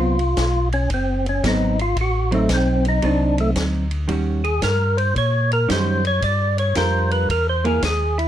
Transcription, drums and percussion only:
0, 0, Header, 1, 2, 480
1, 0, Start_track
1, 0, Tempo, 532387
1, 1770, Time_signature, 4, 2, 24, 8
1, 7457, End_track
2, 0, Start_track
2, 0, Title_t, "Drums"
2, 171, Note_on_c, 9, 51, 44
2, 261, Note_off_c, 9, 51, 0
2, 332, Note_on_c, 9, 44, 50
2, 332, Note_on_c, 9, 51, 68
2, 333, Note_on_c, 9, 38, 69
2, 335, Note_on_c, 9, 36, 25
2, 422, Note_off_c, 9, 44, 0
2, 422, Note_off_c, 9, 51, 0
2, 424, Note_off_c, 9, 38, 0
2, 425, Note_off_c, 9, 36, 0
2, 653, Note_on_c, 9, 51, 46
2, 743, Note_off_c, 9, 51, 0
2, 809, Note_on_c, 9, 51, 64
2, 813, Note_on_c, 9, 36, 25
2, 899, Note_off_c, 9, 51, 0
2, 903, Note_off_c, 9, 36, 0
2, 1137, Note_on_c, 9, 51, 45
2, 1227, Note_off_c, 9, 51, 0
2, 1296, Note_on_c, 9, 36, 27
2, 1297, Note_on_c, 9, 44, 58
2, 1297, Note_on_c, 9, 51, 70
2, 1299, Note_on_c, 9, 38, 67
2, 1386, Note_off_c, 9, 36, 0
2, 1387, Note_off_c, 9, 44, 0
2, 1387, Note_off_c, 9, 51, 0
2, 1389, Note_off_c, 9, 38, 0
2, 1616, Note_on_c, 9, 51, 49
2, 1706, Note_off_c, 9, 51, 0
2, 1772, Note_on_c, 9, 36, 23
2, 1772, Note_on_c, 9, 51, 63
2, 1862, Note_off_c, 9, 51, 0
2, 1863, Note_off_c, 9, 36, 0
2, 2091, Note_on_c, 9, 51, 45
2, 2181, Note_off_c, 9, 51, 0
2, 2244, Note_on_c, 9, 44, 58
2, 2244, Note_on_c, 9, 51, 68
2, 2246, Note_on_c, 9, 38, 66
2, 2250, Note_on_c, 9, 36, 18
2, 2335, Note_off_c, 9, 44, 0
2, 2335, Note_off_c, 9, 51, 0
2, 2336, Note_off_c, 9, 38, 0
2, 2340, Note_off_c, 9, 36, 0
2, 2567, Note_on_c, 9, 51, 49
2, 2658, Note_off_c, 9, 51, 0
2, 2724, Note_on_c, 9, 51, 60
2, 2729, Note_on_c, 9, 36, 20
2, 2814, Note_off_c, 9, 51, 0
2, 2820, Note_off_c, 9, 36, 0
2, 3047, Note_on_c, 9, 51, 50
2, 3137, Note_off_c, 9, 51, 0
2, 3205, Note_on_c, 9, 44, 64
2, 3205, Note_on_c, 9, 51, 69
2, 3207, Note_on_c, 9, 38, 69
2, 3209, Note_on_c, 9, 36, 23
2, 3295, Note_off_c, 9, 44, 0
2, 3295, Note_off_c, 9, 51, 0
2, 3297, Note_off_c, 9, 38, 0
2, 3299, Note_off_c, 9, 36, 0
2, 3524, Note_on_c, 9, 51, 49
2, 3614, Note_off_c, 9, 51, 0
2, 3683, Note_on_c, 9, 51, 63
2, 3689, Note_on_c, 9, 36, 18
2, 3773, Note_off_c, 9, 51, 0
2, 3779, Note_off_c, 9, 36, 0
2, 4006, Note_on_c, 9, 51, 46
2, 4097, Note_off_c, 9, 51, 0
2, 4164, Note_on_c, 9, 44, 56
2, 4164, Note_on_c, 9, 51, 67
2, 4166, Note_on_c, 9, 38, 68
2, 4170, Note_on_c, 9, 36, 24
2, 4255, Note_off_c, 9, 44, 0
2, 4255, Note_off_c, 9, 51, 0
2, 4256, Note_off_c, 9, 38, 0
2, 4260, Note_off_c, 9, 36, 0
2, 4490, Note_on_c, 9, 51, 49
2, 4580, Note_off_c, 9, 51, 0
2, 4652, Note_on_c, 9, 51, 62
2, 4653, Note_on_c, 9, 36, 27
2, 4742, Note_off_c, 9, 51, 0
2, 4743, Note_off_c, 9, 36, 0
2, 4972, Note_on_c, 9, 51, 46
2, 5062, Note_off_c, 9, 51, 0
2, 5134, Note_on_c, 9, 36, 22
2, 5135, Note_on_c, 9, 44, 52
2, 5135, Note_on_c, 9, 51, 72
2, 5137, Note_on_c, 9, 38, 75
2, 5224, Note_off_c, 9, 36, 0
2, 5225, Note_off_c, 9, 44, 0
2, 5225, Note_off_c, 9, 51, 0
2, 5227, Note_off_c, 9, 38, 0
2, 5451, Note_on_c, 9, 51, 50
2, 5541, Note_off_c, 9, 51, 0
2, 5610, Note_on_c, 9, 51, 68
2, 5613, Note_on_c, 9, 36, 24
2, 5700, Note_off_c, 9, 51, 0
2, 5703, Note_off_c, 9, 36, 0
2, 5933, Note_on_c, 9, 51, 49
2, 6023, Note_off_c, 9, 51, 0
2, 6088, Note_on_c, 9, 44, 50
2, 6088, Note_on_c, 9, 51, 70
2, 6089, Note_on_c, 9, 38, 65
2, 6094, Note_on_c, 9, 36, 17
2, 6178, Note_off_c, 9, 44, 0
2, 6178, Note_off_c, 9, 51, 0
2, 6179, Note_off_c, 9, 38, 0
2, 6184, Note_off_c, 9, 36, 0
2, 6413, Note_on_c, 9, 51, 47
2, 6503, Note_off_c, 9, 51, 0
2, 6578, Note_on_c, 9, 36, 24
2, 6580, Note_on_c, 9, 51, 66
2, 6668, Note_off_c, 9, 36, 0
2, 6670, Note_off_c, 9, 51, 0
2, 6896, Note_on_c, 9, 51, 48
2, 6986, Note_off_c, 9, 51, 0
2, 7055, Note_on_c, 9, 44, 65
2, 7055, Note_on_c, 9, 51, 76
2, 7056, Note_on_c, 9, 38, 74
2, 7058, Note_on_c, 9, 36, 23
2, 7145, Note_off_c, 9, 44, 0
2, 7145, Note_off_c, 9, 51, 0
2, 7147, Note_off_c, 9, 38, 0
2, 7148, Note_off_c, 9, 36, 0
2, 7383, Note_on_c, 9, 51, 49
2, 7457, Note_off_c, 9, 51, 0
2, 7457, End_track
0, 0, End_of_file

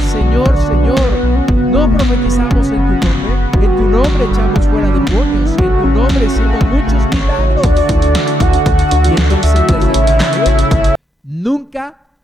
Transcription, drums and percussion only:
0, 0, Header, 1, 2, 480
1, 0, Start_track
1, 0, Tempo, 512821
1, 1388, Time_signature, 4, 2, 24, 8
1, 10253, End_track
2, 0, Start_track
2, 0, Title_t, "Drums"
2, 427, Note_on_c, 9, 36, 98
2, 521, Note_off_c, 9, 36, 0
2, 906, Note_on_c, 9, 36, 111
2, 910, Note_on_c, 9, 38, 106
2, 999, Note_off_c, 9, 36, 0
2, 1004, Note_off_c, 9, 38, 0
2, 1388, Note_on_c, 9, 36, 99
2, 1482, Note_off_c, 9, 36, 0
2, 1866, Note_on_c, 9, 36, 103
2, 1871, Note_on_c, 9, 38, 104
2, 1959, Note_off_c, 9, 36, 0
2, 1965, Note_off_c, 9, 38, 0
2, 2347, Note_on_c, 9, 36, 103
2, 2441, Note_off_c, 9, 36, 0
2, 2825, Note_on_c, 9, 36, 113
2, 2831, Note_on_c, 9, 38, 104
2, 2919, Note_off_c, 9, 36, 0
2, 2924, Note_off_c, 9, 38, 0
2, 3308, Note_on_c, 9, 36, 101
2, 3402, Note_off_c, 9, 36, 0
2, 3785, Note_on_c, 9, 36, 103
2, 3789, Note_on_c, 9, 38, 102
2, 3878, Note_off_c, 9, 36, 0
2, 3883, Note_off_c, 9, 38, 0
2, 4266, Note_on_c, 9, 36, 102
2, 4359, Note_off_c, 9, 36, 0
2, 4744, Note_on_c, 9, 36, 115
2, 4748, Note_on_c, 9, 38, 105
2, 4838, Note_off_c, 9, 36, 0
2, 4842, Note_off_c, 9, 38, 0
2, 5227, Note_on_c, 9, 36, 104
2, 5320, Note_off_c, 9, 36, 0
2, 5704, Note_on_c, 9, 36, 107
2, 5708, Note_on_c, 9, 38, 106
2, 5797, Note_off_c, 9, 36, 0
2, 5801, Note_off_c, 9, 38, 0
2, 6185, Note_on_c, 9, 36, 105
2, 6279, Note_off_c, 9, 36, 0
2, 6664, Note_on_c, 9, 36, 113
2, 6668, Note_on_c, 9, 38, 101
2, 6757, Note_off_c, 9, 36, 0
2, 6761, Note_off_c, 9, 38, 0
2, 7146, Note_on_c, 9, 42, 70
2, 7147, Note_on_c, 9, 36, 105
2, 7240, Note_off_c, 9, 42, 0
2, 7241, Note_off_c, 9, 36, 0
2, 7269, Note_on_c, 9, 42, 51
2, 7362, Note_off_c, 9, 42, 0
2, 7386, Note_on_c, 9, 36, 99
2, 7386, Note_on_c, 9, 42, 91
2, 7479, Note_off_c, 9, 36, 0
2, 7480, Note_off_c, 9, 42, 0
2, 7509, Note_on_c, 9, 42, 59
2, 7602, Note_off_c, 9, 42, 0
2, 7627, Note_on_c, 9, 42, 77
2, 7628, Note_on_c, 9, 38, 105
2, 7721, Note_off_c, 9, 42, 0
2, 7722, Note_off_c, 9, 38, 0
2, 7746, Note_on_c, 9, 42, 58
2, 7839, Note_off_c, 9, 42, 0
2, 7864, Note_on_c, 9, 36, 85
2, 7868, Note_on_c, 9, 42, 77
2, 7958, Note_off_c, 9, 36, 0
2, 7962, Note_off_c, 9, 42, 0
2, 7988, Note_on_c, 9, 42, 52
2, 8081, Note_off_c, 9, 42, 0
2, 8105, Note_on_c, 9, 36, 89
2, 8107, Note_on_c, 9, 42, 70
2, 8199, Note_off_c, 9, 36, 0
2, 8201, Note_off_c, 9, 42, 0
2, 8227, Note_on_c, 9, 42, 49
2, 8320, Note_off_c, 9, 42, 0
2, 8343, Note_on_c, 9, 42, 77
2, 8437, Note_off_c, 9, 42, 0
2, 8466, Note_on_c, 9, 42, 61
2, 8559, Note_off_c, 9, 42, 0
2, 8584, Note_on_c, 9, 42, 65
2, 8587, Note_on_c, 9, 38, 112
2, 8678, Note_off_c, 9, 42, 0
2, 8680, Note_off_c, 9, 38, 0
2, 8708, Note_on_c, 9, 42, 53
2, 8802, Note_off_c, 9, 42, 0
2, 8826, Note_on_c, 9, 42, 82
2, 8919, Note_off_c, 9, 42, 0
2, 8947, Note_on_c, 9, 42, 55
2, 9041, Note_off_c, 9, 42, 0
2, 9066, Note_on_c, 9, 42, 74
2, 9067, Note_on_c, 9, 36, 109
2, 9159, Note_off_c, 9, 42, 0
2, 9161, Note_off_c, 9, 36, 0
2, 9187, Note_on_c, 9, 42, 52
2, 9281, Note_off_c, 9, 42, 0
2, 9306, Note_on_c, 9, 42, 93
2, 9400, Note_off_c, 9, 42, 0
2, 9429, Note_on_c, 9, 42, 59
2, 9522, Note_off_c, 9, 42, 0
2, 9548, Note_on_c, 9, 42, 81
2, 9549, Note_on_c, 9, 38, 107
2, 9549, Note_on_c, 9, 39, 91
2, 9642, Note_off_c, 9, 42, 0
2, 9643, Note_off_c, 9, 38, 0
2, 9643, Note_off_c, 9, 39, 0
2, 9667, Note_on_c, 9, 42, 59
2, 9761, Note_off_c, 9, 42, 0
2, 9789, Note_on_c, 9, 42, 74
2, 9883, Note_off_c, 9, 42, 0
2, 9909, Note_on_c, 9, 42, 51
2, 10003, Note_off_c, 9, 42, 0
2, 10026, Note_on_c, 9, 36, 88
2, 10029, Note_on_c, 9, 42, 73
2, 10120, Note_off_c, 9, 36, 0
2, 10123, Note_off_c, 9, 42, 0
2, 10150, Note_on_c, 9, 42, 48
2, 10243, Note_off_c, 9, 42, 0
2, 10253, End_track
0, 0, End_of_file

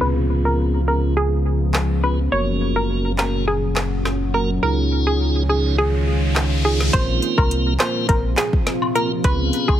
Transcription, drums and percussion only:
0, 0, Header, 1, 2, 480
1, 0, Start_track
1, 0, Key_signature, -5, "minor"
1, 0, Tempo, 576923
1, 12, Time_signature, 4, 2, 24, 8
1, 8150, End_track
2, 0, Start_track
2, 0, Title_t, "Drums"
2, 1449, Note_on_c, 9, 39, 92
2, 1453, Note_on_c, 9, 37, 96
2, 1453, Note_on_c, 9, 38, 114
2, 1532, Note_off_c, 9, 39, 0
2, 1536, Note_off_c, 9, 37, 0
2, 1536, Note_off_c, 9, 38, 0
2, 2650, Note_on_c, 9, 39, 81
2, 2654, Note_on_c, 9, 38, 103
2, 2733, Note_off_c, 9, 39, 0
2, 2737, Note_off_c, 9, 38, 0
2, 3129, Note_on_c, 9, 39, 84
2, 3133, Note_on_c, 9, 38, 110
2, 3212, Note_off_c, 9, 39, 0
2, 3216, Note_off_c, 9, 38, 0
2, 3373, Note_on_c, 9, 37, 93
2, 3373, Note_on_c, 9, 38, 66
2, 3456, Note_off_c, 9, 37, 0
2, 3456, Note_off_c, 9, 38, 0
2, 5290, Note_on_c, 9, 39, 88
2, 5294, Note_on_c, 9, 37, 94
2, 5294, Note_on_c, 9, 38, 108
2, 5373, Note_off_c, 9, 39, 0
2, 5377, Note_off_c, 9, 37, 0
2, 5377, Note_off_c, 9, 38, 0
2, 5661, Note_on_c, 9, 38, 61
2, 5745, Note_off_c, 9, 38, 0
2, 5772, Note_on_c, 9, 42, 84
2, 5772, Note_on_c, 9, 76, 82
2, 5773, Note_on_c, 9, 36, 113
2, 5855, Note_off_c, 9, 42, 0
2, 5855, Note_off_c, 9, 76, 0
2, 5856, Note_off_c, 9, 36, 0
2, 6010, Note_on_c, 9, 42, 60
2, 6013, Note_on_c, 9, 69, 71
2, 6094, Note_off_c, 9, 42, 0
2, 6096, Note_off_c, 9, 69, 0
2, 6140, Note_on_c, 9, 36, 99
2, 6140, Note_on_c, 9, 76, 81
2, 6223, Note_off_c, 9, 36, 0
2, 6223, Note_off_c, 9, 76, 0
2, 6250, Note_on_c, 9, 42, 86
2, 6333, Note_off_c, 9, 42, 0
2, 6487, Note_on_c, 9, 39, 91
2, 6489, Note_on_c, 9, 42, 48
2, 6491, Note_on_c, 9, 38, 110
2, 6492, Note_on_c, 9, 69, 74
2, 6492, Note_on_c, 9, 76, 72
2, 6570, Note_off_c, 9, 39, 0
2, 6572, Note_off_c, 9, 42, 0
2, 6574, Note_off_c, 9, 38, 0
2, 6576, Note_off_c, 9, 69, 0
2, 6576, Note_off_c, 9, 76, 0
2, 6730, Note_on_c, 9, 42, 82
2, 6732, Note_on_c, 9, 36, 89
2, 6813, Note_off_c, 9, 42, 0
2, 6816, Note_off_c, 9, 36, 0
2, 6967, Note_on_c, 9, 39, 95
2, 6969, Note_on_c, 9, 42, 54
2, 6971, Note_on_c, 9, 38, 121
2, 6973, Note_on_c, 9, 69, 84
2, 7051, Note_off_c, 9, 39, 0
2, 7053, Note_off_c, 9, 42, 0
2, 7054, Note_off_c, 9, 38, 0
2, 7056, Note_off_c, 9, 69, 0
2, 7098, Note_on_c, 9, 36, 92
2, 7181, Note_off_c, 9, 36, 0
2, 7211, Note_on_c, 9, 38, 76
2, 7212, Note_on_c, 9, 42, 74
2, 7294, Note_off_c, 9, 38, 0
2, 7295, Note_off_c, 9, 42, 0
2, 7339, Note_on_c, 9, 76, 85
2, 7422, Note_off_c, 9, 76, 0
2, 7451, Note_on_c, 9, 42, 55
2, 7452, Note_on_c, 9, 69, 71
2, 7534, Note_off_c, 9, 42, 0
2, 7535, Note_off_c, 9, 69, 0
2, 7689, Note_on_c, 9, 42, 82
2, 7690, Note_on_c, 9, 76, 85
2, 7691, Note_on_c, 9, 36, 112
2, 7772, Note_off_c, 9, 42, 0
2, 7774, Note_off_c, 9, 36, 0
2, 7774, Note_off_c, 9, 76, 0
2, 7930, Note_on_c, 9, 42, 61
2, 7934, Note_on_c, 9, 69, 71
2, 8013, Note_off_c, 9, 42, 0
2, 8018, Note_off_c, 9, 69, 0
2, 8060, Note_on_c, 9, 36, 99
2, 8061, Note_on_c, 9, 76, 80
2, 8143, Note_off_c, 9, 36, 0
2, 8145, Note_off_c, 9, 76, 0
2, 8150, End_track
0, 0, End_of_file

